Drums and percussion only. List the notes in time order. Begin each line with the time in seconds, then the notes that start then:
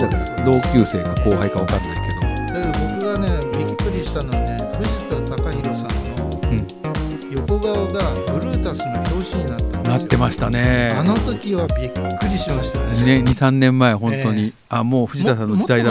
0.00 closed hi-hat
0.12 kick, closed hi-hat
0.26 closed hi-hat
0.38 closed hi-hat
0.53 closed hi-hat
0.64 kick, snare, clap, closed hi-hat
0.79 closed hi-hat
0.90 closed hi-hat
1.05 closed hi-hat
1.17 kick, closed hi-hat
1.31 closed hi-hat
1.43 closed hi-hat
1.58 closed hi-hat
1.69 kick, snare, clap, closed hi-hat
1.84 closed hi-hat
1.96 closed hi-hat
2.11 closed hi-hat
2.22 kick, closed hi-hat
2.37 closed hi-hat
2.48 closed hi-hat
2.64 closed hi-hat
2.75 kick, snare, clap, closed hi-hat
2.89 closed hi-hat
3.01 closed hi-hat
3.16 closed hi-hat
3.27 kick, closed hi-hat
3.42 closed hi-hat
3.54 closed hi-hat
3.69 closed hi-hat
3.80 kick, snare, clap, closed hi-hat
3.95 closed hi-hat
4.06 open hi-hat
4.21 closed hi-hat
4.32 kick, closed hi-hat
4.47 closed hi-hat
4.59 closed hi-hat
4.74 closed hi-hat
4.85 kick, snare, clap, closed hi-hat
5.00 closed hi-hat
5.11 closed hi-hat
5.27 closed hi-hat
5.38 kick, closed hi-hat
5.52 closed hi-hat
5.64 closed hi-hat
5.79 closed hi-hat
5.90 kick, snare, clap, closed hi-hat
6.06 closed hi-hat
6.17 closed hi-hat
6.32 closed hi-hat
6.43 kick, closed hi-hat
6.58 closed hi-hat
6.69 closed hi-hat
6.85 closed hi-hat
6.96 kick, snare, clap, closed hi-hat
7.11 closed hi-hat
7.22 closed hi-hat
7.37 closed hi-hat
7.48 kick, closed hi-hat
7.63 closed hi-hat
7.74 closed hi-hat
7.89 closed hi-hat
8.00 kick, snare, clap, closed hi-hat
8.16 closed hi-hat
8.27 closed hi-hat
8.42 closed hi-hat
8.54 kick, closed hi-hat
8.69 closed hi-hat
8.80 closed hi-hat
8.95 closed hi-hat
9.06 kick, snare, clap, closed hi-hat
9.21 closed hi-hat
9.32 closed hi-hat
9.48 closed hi-hat
9.59 kick, closed hi-hat
9.73 closed hi-hat
9.85 closed hi-hat
10.00 closed hi-hat
10.11 kick, snare, clap, closed hi-hat
10.27 closed hi-hat
10.38 closed hi-hat
10.53 closed hi-hat
10.64 kick, closed hi-hat
10.79 closed hi-hat
10.90 closed hi-hat
11.05 closed hi-hat
11.16 kick, snare, clap, closed hi-hat
11.31 closed hi-hat
11.43 closed hi-hat
11.58 closed hi-hat
11.69 kick, closed hi-hat
11.84 closed hi-hat
11.96 closed hi-hat
12.10 closed hi-hat
12.22 kick, snare, clap, closed hi-hat
12.37 closed hi-hat
12.49 open hi-hat
12.63 closed hi-hat
12.75 kick, closed hi-hat
12.90 closed hi-hat
13.01 closed hi-hat
13.16 closed hi-hat
13.27 kick, snare, clap, closed hi-hat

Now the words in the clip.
だから同級生か後輩か分かんないけど、だけど僕がねびっくりしたのはね藤田隆弘さんのうん。横顔がブルータスの表紙になったんですよ。なってましたね。あの時はびっくりしましたね。2年23年前本当に、えあもう藤田さんの時代だと。